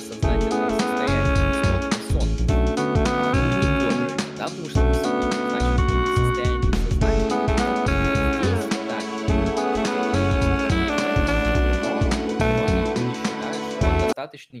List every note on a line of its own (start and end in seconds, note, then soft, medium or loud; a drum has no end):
0.00 0.23 A3 medium
0.00 0.23 C#4 medium
0.00 0.23 E4 medium
0.00 0.24 G#4 medium
0.00 2.51 A4 medium
0.12 closed hi-hat medium
0.23 0.43 F#1 loud
0.23 0.47 A3 medium
0.23 0.53 A3 medium
0.23 0.47 C#4 medium
0.23 0.47 E4 medium
0.23 0.48 G#4 medium
0.23 kick loud
0.23 closed hi-hat medium
0.41 closed hi-hat medium
0.51 1.44 A3 medium
0.51 0.71 B3 medium
0.51 1.45 C#4 medium
0.51 1.45 E4 medium
0.51 1.45 G#4 medium
0.51 closed hi-hat medium
0.51 tambourine medium
0.69 0.74 F#1 soft
0.69 0.81 A3 medium
0.69 closed hi-hat soft
0.79 1.09 B3 loud
0.79 snare loud
0.79 clap medium
0.79 closed hi-hat medium
0.79 tambourine loud
0.97 closed hi-hat medium
1.07 1.28 F#1 medium
1.07 1.92 C#4 loud
1.07 open hi-hat medium
1.07 tambourine medium
1.25 kick loud
1.25 closed hi-hat medium
1.35 1.49 F#1 loud
1.35 kick loud
1.35 closed hi-hat medium
1.35 tambourine medium
1.53 closed hi-hat medium
1.64 1.77 F#2 loud
1.64 kick medium
1.64 snare medium
1.64 closed hi-hat medium
1.64 tambourine medium
1.82 closed hi-hat medium
1.92 snare loud
1.92 clap loud
1.92 closed hi-hat medium
1.92 tambourine loud
2.10 2.18 F#1 loud
2.10 kick loud
2.10 closed hi-hat soft
2.20 2.34 A1 loud
2.20 open hi-hat medium
2.20 tambourine medium
2.38 2.46 A#1 medium
2.38 closed hi-hat medium
2.48 2.69 B1 loud
2.48 2.75 A3 medium
2.48 2.73 A3 medium
2.48 2.73 C#4 medium
2.48 2.74 D4 medium
2.48 2.74 F#4 medium
2.48 kick loud
2.48 closed hi-hat medium
2.67 closed hi-hat medium
2.77 3.71 D3 medium
2.77 3.71 A3 medium
2.77 2.97 B3 loud
2.77 3.71 C#4 medium
2.77 3.72 F#4 medium
2.77 closed hi-hat medium
2.77 tambourine medium
2.95 3.00 B1 medium
2.95 3.07 A3 medium
2.95 kick loud
2.95 closed hi-hat soft
3.05 3.35 B3 loud
3.05 snare loud
3.05 clap medium
3.05 closed hi-hat medium
3.05 tambourine medium
3.24 closed hi-hat soft
3.33 3.54 B1 medium
3.33 4.18 C#4 loud
3.33 kick loud
3.33 open hi-hat medium
3.33 tambourine medium
3.52 closed hi-hat medium
3.62 3.75 D2 medium
3.62 kick loud
3.62 closed hi-hat medium
3.62 tambourine medium
3.80 closed hi-hat medium
3.90 4.04 B2 loud
3.90 snare medium
3.90 closed hi-hat medium
3.90 tambourine medium
4.09 closed hi-hat medium
4.19 snare loud
4.19 clap loud
4.19 closed hi-hat medium
4.19 tambourine loud
4.36 closed hi-hat soft
4.47 open hi-hat medium
4.47 tambourine medium
4.65 closed hi-hat medium
4.75 4.95 B1 loud
4.75 5.00 A3 medium
4.75 5.06 A3 medium
4.75 5.00 C#4 medium
4.75 5.00 D4 medium
4.75 5.00 F#4 medium
4.75 kick loud
4.75 closed hi-hat medium
4.93 closed hi-hat medium
5.03 5.97 A3 medium
5.03 5.78 B3 loud
5.03 5.97 C#4 medium
5.03 5.98 D4 medium
5.03 5.98 F#4 medium
5.03 closed hi-hat medium
5.03 tambourine medium
5.22 5.26 B1 medium
5.22 closed hi-hat soft
5.31 snare loud
5.31 clap loud
5.31 closed hi-hat medium
5.31 tambourine loud
5.50 closed hi-hat medium
5.60 5.80 B1 loud
5.60 open hi-hat medium
5.60 tambourine medium
5.78 6.69 F#4 loud
5.78 kick loud
5.78 closed hi-hat medium
5.88 6.01 B1 loud
5.88 kick medium
5.88 closed hi-hat medium
6.06 closed hi-hat medium
6.16 6.30 B2 loud
6.16 kick medium
6.16 closed hi-hat medium
6.35 closed hi-hat medium
6.45 kick medium
6.45 closed hi-hat medium
6.62 6.70 D#1 loud
6.62 kick medium
6.62 closed hi-hat soft
6.73 6.86 E1 medium
6.73 snare loud
6.73 open hi-hat medium
6.91 6.99 F1 medium
6.91 kick loud
6.91 closed hi-hat medium
7.01 7.22 F#1 loud
7.01 13.77 A3 medium
7.01 7.26 A3 medium
7.01 7.28 A3 medium
7.01 7.26 C#4 medium
7.01 11.50 E4 medium
7.01 7.26 E4 medium
7.01 7.26 G#4 medium
7.01 11.50 C#5 medium
7.01 13.76 F#5 loud
7.01 kick loud
7.01 crash medium
7.20 closed hi-hat medium
7.30 7.38 G#3 medium
7.30 7.47 B3 medium
7.30 8.24 C#4 medium
7.30 8.24 E4 medium
7.30 8.24 G#4 medium
7.30 closed hi-hat medium
7.30 tambourine medium
7.36 8.27 A3 medium
7.48 7.52 F#1 soft
7.48 7.58 A3 medium
7.48 kick medium
7.48 closed hi-hat medium
7.57 7.85 B3 loud
7.57 snare loud
7.57 clap medium
7.57 closed hi-hat medium
7.57 tambourine medium
7.76 closed hi-hat medium
7.86 8.07 F#1 medium
7.86 8.68 C#4 loud
7.86 kick loud
7.86 open hi-hat medium
7.86 tambourine medium
8.05 closed hi-hat medium
8.15 8.28 C#2 loud
8.15 kick loud
8.15 closed hi-hat medium
8.15 tambourine medium
8.33 closed hi-hat medium
8.43 8.56 F#2 loud
8.43 snare medium
8.43 closed hi-hat medium
8.43 tambourine medium
8.61 closed hi-hat medium
8.71 snare loud
8.71 clap loud
8.71 closed hi-hat medium
8.71 tambourine loud
8.90 closed hi-hat soft
9.00 open hi-hat medium
9.00 tambourine medium
9.18 closed hi-hat medium
9.28 9.48 F#1 loud
9.28 9.52 A3 medium
9.28 9.60 A3 medium
9.28 9.53 C#4 medium
9.28 9.53 E4 medium
9.28 9.53 G#4 medium
9.28 kick loud
9.28 closed hi-hat medium
9.46 closed hi-hat medium
9.56 10.50 A3 medium
9.56 9.75 B3 medium
9.56 10.50 C#4 medium
9.56 10.50 E4 medium
9.56 10.51 G#4 medium
9.56 closed hi-hat medium
9.56 tambourine medium
9.75 9.79 F#1 medium
9.75 9.85 A3 medium
9.75 closed hi-hat medium
9.85 10.16 B3 medium
9.85 snare loud
9.85 clap medium
9.85 closed hi-hat medium
9.85 tambourine loud
10.03 closed hi-hat medium
10.13 10.33 F#1 medium
10.13 10.70 C#4 loud
10.13 open hi-hat medium
10.13 tambourine medium
10.31 kick loud
10.31 closed hi-hat medium
10.42 10.54 F#1 medium
10.42 kick loud
10.42 closed hi-hat medium
10.42 tambourine medium
10.59 closed hi-hat medium
10.70 10.83 F#2 loud
10.70 10.91 E4 loud
10.70 kick loud
10.70 snare medium
10.70 closed hi-hat medium
10.70 tambourine medium
10.88 11.27 D4 loud
10.88 closed hi-hat medium
10.98 snare loud
10.98 clap loud
10.98 closed hi-hat medium
10.98 tambourine loud
11.16 11.23 F#1 loud
11.16 kick loud
11.16 closed hi-hat soft
11.27 11.39 A1 loud
11.27 12.08 D4 loud
11.27 open hi-hat medium
11.27 tambourine medium
11.45 11.52 A#1 loud
11.45 closed hi-hat medium
11.54 11.75 B1 loud
11.54 14.13 D3 medium
11.54 11.79 A3 medium
11.54 11.79 C#4 medium
11.54 11.79 D4 medium
11.54 11.79 F#4 medium
11.54 14.13 B4 medium
11.54 kick loud
11.54 closed hi-hat medium
11.73 closed hi-hat medium
11.83 12.77 A3 medium
11.83 12.77 C#4 medium
11.83 12.77 D4 medium
11.83 12.77 E4 medium
11.83 closed hi-hat medium
11.83 tambourine medium
12.01 12.05 B1 soft
12.01 kick loud
12.01 closed hi-hat medium
12.11 snare loud
12.11 clap medium
12.11 closed hi-hat medium
12.11 tambourine medium
12.29 closed hi-hat medium
12.40 12.60 B1 loud
12.40 12.93 A3 loud
12.40 kick loud
12.40 open hi-hat medium
12.40 tambourine medium
12.58 closed hi-hat medium
12.68 12.81 F#2 loud
12.68 kick loud
12.68 closed hi-hat medium
12.68 tambourine medium
12.86 closed hi-hat medium
12.96 13.09 B2 loud
12.96 snare medium
12.96 closed hi-hat medium
12.96 tambourine medium
13.14 closed hi-hat medium
13.25 snare loud
13.25 clap loud
13.25 closed hi-hat medium
13.25 tambourine loud
13.42 closed hi-hat soft
13.53 open hi-hat medium
13.53 tambourine medium
13.71 closed hi-hat medium
13.80 14.01 E2 loud
13.80 14.05 A3 medium
13.80 14.13 A3 loud
13.80 14.06 B3 medium
13.80 14.06 D4 medium
13.80 14.06 F#4 medium
13.80 14.13 A4 medium
13.80 14.13 E5 loud
13.80 kick loud
13.80 closed hi-hat medium
13.99 closed hi-hat medium
14.09 14.13 A3 medium
14.09 14.13 B3 medium
14.09 closed hi-hat medium
14.09 tambourine medium